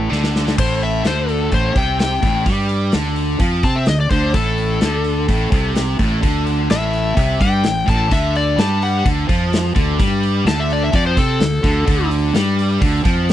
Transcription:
0.10 0.55 D2 medium
0.10 0.57 D3 loud
0.10 snare medium
0.24 snare medium
0.36 snare medium
0.48 snare medium
0.57 1.02 A1 medium
0.57 1.04 A2 loud
0.57 0.81 C5 medium
0.57 kick loud
0.57 crash loud
0.82 1.05 E5 medium
0.82 open hi-hat medium
1.05 1.49 D2 medium
1.05 1.51 D3 medium
1.05 1.30 C5 medium
1.05 snare medium
1.05 open hi-hat medium
1.29 1.52 A4 medium
1.29 open hi-hat medium
1.52 1.74 A1 medium
1.52 1.75 A2 medium
1.52 1.76 C5 medium
1.52 kick medium
1.52 open hi-hat medium
1.75 2.19 C2 medium
1.75 2.21 C3 medium
1.75 1.99 G5 medium
1.75 kick loud
1.75 open hi-hat medium
1.99 2.45 G5 medium
1.99 snare loud
1.99 open hi-hat medium
2.22 2.45 A1 medium
2.22 2.45 A2 loud
2.22 kick loud
2.22 open hi-hat medium
2.45 2.90 G2 medium
2.45 2.92 G3 loud
2.45 kick loud
2.45 open hi-hat medium
2.69 open hi-hat medium
2.92 3.37 D2 medium
2.92 3.40 D3 medium
2.92 snare loud
2.92 open hi-hat medium
3.16 open hi-hat medium
3.39 3.62 F2 medium
3.39 3.63 F3 loud
3.39 kick loud
3.39 open hi-hat medium
3.63 3.85 C3 medium
3.63 3.87 C4 loud
3.63 3.75 A5 loud
3.63 kick loud
3.63 open hi-hat medium
3.76 3.87 E5 medium
3.86 4.09 D2 medium
3.86 4.06 D3 medium
3.86 3.99 D#5 medium
3.86 snare loud
3.86 open hi-hat medium
4.00 4.11 D5 medium
4.11 4.33 D2 medium
4.11 4.33 D3 loud
4.11 4.34 C5 medium
4.11 kick loud
4.11 open hi-hat medium
4.34 4.78 A1 medium
4.34 4.80 A2 loud
4.34 5.71 A4 medium
4.34 kick loud
4.34 open hi-hat medium
4.58 open hi-hat medium
4.81 5.26 D2 medium
4.81 5.27 D3 loud
4.81 snare loud
4.81 open hi-hat medium
5.04 open hi-hat medium
5.28 5.51 A1 medium
5.28 5.51 A2 loud
5.28 kick medium
5.28 open hi-hat medium
5.52 5.96 C2 medium
5.52 5.98 C3 medium
5.52 kick loud
5.52 open hi-hat medium
5.76 snare loud
5.76 open hi-hat medium
5.99 6.21 A1 medium
5.99 6.22 A2 medium
5.99 kick loud
5.99 open hi-hat medium
6.22 6.67 D2 medium
6.22 6.69 D3 medium
6.22 kick loud
6.22 open hi-hat medium
6.47 open hi-hat medium
6.70 7.14 A1 medium
6.70 7.16 A2 loud
6.70 7.39 E5 medium
6.70 snare loud
6.70 open hi-hat medium
6.93 open hi-hat medium
7.16 7.39 C2 medium
7.16 7.39 C3 loud
7.16 kick loud
7.16 open hi-hat medium
7.39 7.63 G2 medium
7.39 7.63 G3 medium
7.39 7.87 G5 medium
7.39 kick loud
7.39 open hi-hat medium
7.63 7.86 A1 medium
7.63 7.82 A2 medium
7.63 snare loud
7.63 open hi-hat medium
7.86 8.10 A1 medium
7.86 8.09 A2 loud
7.86 8.11 A5 medium
7.86 kick loud
7.86 open hi-hat medium
8.10 8.55 D2 medium
8.10 8.57 D3 medium
8.10 8.34 E5 medium
8.10 kick loud
8.10 open hi-hat medium
8.35 8.58 D5 medium
8.35 open hi-hat medium
8.56 9.02 G2 medium
8.56 9.04 G3 loud
8.56 8.81 A5 medium
8.56 snare loud
8.56 open hi-hat medium
8.82 9.05 F#5 medium
8.82 open hi-hat medium
9.04 9.27 D2 medium
9.04 9.27 D3 medium
9.04 kick loud
9.04 open hi-hat medium
9.28 9.73 F2 medium
9.28 9.74 F3 medium
9.28 kick loud
9.28 open hi-hat medium
9.53 snare loud
9.53 open hi-hat medium
9.75 9.98 D2 medium
9.75 9.98 D3 loud
9.75 kick loud
9.75 open hi-hat medium
9.99 10.43 G2 medium
9.99 10.45 G3 loud
9.99 kick loud
9.99 open hi-hat medium
10.23 open hi-hat medium
10.45 10.89 D2 medium
10.45 10.91 D3 loud
10.45 10.59 A5 medium
10.45 snare loud
10.45 open hi-hat medium
10.60 10.70 E5 medium
10.70 10.83 D5 medium
10.70 open hi-hat soft
10.84 10.94 E5 medium
10.92 11.15 F2 medium
10.92 11.15 F3 loud
10.92 11.06 D5 medium
10.92 kick loud
10.92 open hi-hat medium
11.07 11.17 C5 medium
11.16 11.39 C3 medium
11.16 11.39 C4 medium
11.16 12.09 A4 medium
11.16 kick loud
11.16 open hi-hat medium
11.39 11.62 D2 medium
11.39 11.59 D3 medium
11.39 snare loud
11.39 open hi-hat medium
11.63 11.86 D2 medium
11.63 11.85 D3 loud
11.63 kick loud
11.63 open hi-hat medium
11.86 12.31 D2 medium
11.86 12.33 D3 loud
11.86 kick loud
11.86 open hi-hat medium
12.11 open hi-hat medium
12.34 12.78 G2 medium
12.34 12.81 G3 loud
12.34 snare loud
12.34 open hi-hat medium
12.59 open hi-hat medium
12.81 13.04 D2 medium
12.81 13.04 D3 loud
12.81 kick loud
12.81 open hi-hat medium
13.04 13.32 F2 medium
13.04 13.32 F3 medium
13.04 kick loud
13.04 open hi-hat medium
13.29 open hi-hat medium

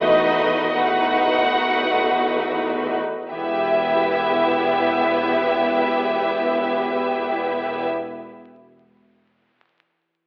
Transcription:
0.00 2.98 E2 soft
0.00 3.27 E3 soft
0.00 0.74 A3 soft
0.00 3.36 B3 soft
0.00 0.75 D#4 soft
0.00 3.32 D#4 soft
0.00 0.76 F#4 soft
0.00 3.34 A4 soft
0.00 0.75 B4 soft
0.00 0.77 D#5 medium
0.76 2.98 A3 soft
0.76 2.97 D#4 soft
0.76 2.98 F#4 soft
0.76 2.98 B4 soft
0.76 2.65 F#5 medium
3.30 7.85 E1 soft
3.30 7.85 E2 soft
3.30 8.06 E3 soft
3.30 7.85 B3 soft
3.30 7.85 E4 soft
3.30 7.85 G4 soft
3.30 7.85 B4 soft
3.30 7.86 E5 soft
3.37 8.13 B3 soft
3.44 8.19 E4 soft
3.51 8.26 G4 soft
3.58 8.34 E5 soft

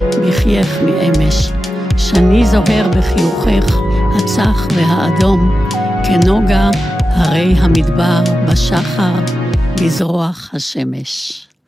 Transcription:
0.00 7.71 C#3 medium
0.00 3.62 F#3 medium
0.00 3.64 F#3 medium
0.00 3.64 G#3 medium
0.00 3.64 C#4 medium
0.00 2.11 F4 medium
0.00 3.64 F4 medium
0.00 2.13 G#4 medium
0.00 0.64 B4 loud
0.00 2.15 C#5 medium
0.12 closed hi-hat medium
0.38 kick medium
0.63 1.62 C#5 medium
0.63 snare loud
0.63 closed hi-hat medium
1.14 1.56 G#1 medium
1.14 closed hi-hat medium
1.31 closed hi-hat medium
1.40 kick medium
1.48 closed hi-hat soft
1.64 closed hi-hat medium
1.91 2.01 A#1 soft
1.91 kick medium
2.15 2.58 A#1 loud
2.15 2.40 G#4 medium
2.15 2.41 D#5 medium
2.15 2.40 F#5 medium
2.15 closed hi-hat medium
2.41 2.66 C#4 medium
2.41 2.65 A#4 medium
2.41 2.66 D#5 medium
2.41 2.65 F5 medium
2.66 2.77 B1 soft
2.66 2.91 F4 medium
2.66 2.91 A#4 medium
2.66 2.91 C#5 medium
2.66 2.91 F#5 medium
2.66 snare loud
2.66 closed hi-hat medium
2.92 3.14 B1 medium
2.92 3.17 F#4 medium
2.92 3.65 G#4 medium
2.92 3.17 A#4 medium
2.92 3.16 G#5 medium
2.92 kick medium
3.18 3.42 F4 medium
3.18 3.42 G#4 medium
3.18 3.65 A#5 medium
3.18 open hi-hat medium
3.43 3.64 F#1 medium
3.43 3.92 D#4 medium
3.43 3.92 F#4 medium
3.64 7.69 G#2 medium
3.64 7.70 F#3 medium
3.68 4.11 G#1 loud
3.68 9.99 B2 medium
3.68 7.71 G#3 medium
3.68 9.99 C#4 medium
3.68 7.71 F#4 medium
3.68 7.71 G#4 medium
3.68 7.73 B4 medium
3.68 4.67 B5 loud
3.68 kick loud
3.68 closed hi-hat medium
3.74 7.74 C#5 medium
4.19 closed hi-hat medium
4.45 kick medium
4.70 5.75 B5 loud
4.70 snare loud
4.70 closed hi-hat medium
5.21 5.63 G#1 medium
5.21 kick medium
5.21 closed hi-hat medium
5.71 6.51 F#5 loud
5.71 closed hi-hat medium
5.97 6.08 F#1 soft
6.22 6.65 F#1 loud
6.22 kick medium
6.22 closed hi-hat medium
6.50 6.77 F5 loud
6.73 6.84 A#1 soft
6.73 7.25 F#5 loud
6.73 snare loud
6.73 closed hi-hat medium
7.00 7.20 A#1 medium
7.00 kick loud
7.25 7.40 G#5 medium
7.25 closed hi-hat medium
7.50 7.71 A#1 medium
7.71 9.99 B2 medium
7.71 9.99 A#3 medium
7.75 9.99 C#3 medium
7.75 9.99 F3 medium
7.75 9.99 D#4 medium
7.75 9.99 F4 medium
7.75 9.99 C#5 medium
7.75 8.74 D#5 medium
7.75 kick loud
7.75 closed hi-hat medium
7.81 9.99 D#5 medium
8.26 closed hi-hat medium
8.51 kick medium
8.77 snare loud
8.77 closed hi-hat medium
9.27 closed hi-hat medium
9.54 kick medium
9.78 closed hi-hat medium

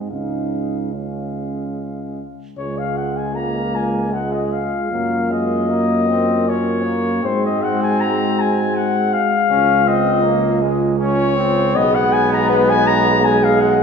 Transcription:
0.00 0.12 G#2 medium
0.00 0.10 G#3 soft
0.09 2.25 C#2 soft
0.09 0.93 G#3 soft
0.09 0.93 C#4 soft
0.09 0.93 D#4 medium
0.09 0.92 F5 soft
0.93 2.23 G#3 soft
0.93 2.22 C#4 soft
0.93 1.77 C#4 medium
0.93 2.22 F5 soft
2.58 4.87 C#2 medium
2.58 4.87 G#3 medium
2.58 3.37 G#3 medium
2.58 7.20 F4 medium
2.58 2.80 C#5 medium
2.78 2.98 F5 medium
2.97 3.18 F#5 medium
3.17 3.37 G#5 medium
3.36 4.15 A#3 medium
3.36 3.77 A#5 medium
3.75 4.15 G#5 medium
4.14 4.90 G#3 medium
4.14 4.34 F#5 medium
4.33 4.54 D#5 medium
4.53 5.33 F5 medium
4.91 7.20 F#2 medium
4.91 5.32 F#3 medium
4.91 7.24 A#3 medium
5.30 5.71 G#3 medium
5.30 6.51 D#5 loud
5.70 6.10 A#3 medium
6.08 6.49 C4 medium
6.48 6.87 C#4 medium
6.48 7.27 C#5 loud
6.85 7.23 A#3 medium
7.23 9.19 G#2 medium
7.23 11.48 G#3 medium
7.23 9.19 C4 medium
7.23 9.33 F#4 medium
7.23 7.43 C5 loud
7.46 7.65 D#5 medium
7.64 7.82 F#5 loud
7.83 8.02 G#5 loud
8.01 8.42 A#5 loud
8.40 8.78 G#5 medium
8.76 9.15 F#5 loud
9.13 9.89 F5 loud
9.50 11.77 C#2 medium
9.50 9.87 C#4 medium
9.50 11.72 F4 medium
9.86 10.25 C4 medium
9.86 10.73 D#5 loud
10.24 10.63 A#3 medium
10.62 10.99 G#3 medium
10.99 11.36 C#4 medium
10.99 11.77 C#5 loud
11.36 11.77 C4 medium
11.75 13.83 B1 loud
11.75 13.83 G#3 medium
11.75 13.24 B3 loud
11.75 13.83 G#4 loud
11.75 11.96 D#5 loud
11.95 12.14 F#5 loud
12.13 12.31 G#5 loud
12.33 12.49 A#5 loud
12.49 12.71 B4 loud
12.70 12.88 G#5 loud
12.87 13.26 A#5 loud
13.23 13.83 G#3 loud
13.23 13.45 G#5 loud
13.44 13.62 F5 loud
13.61 13.83 F#5 loud

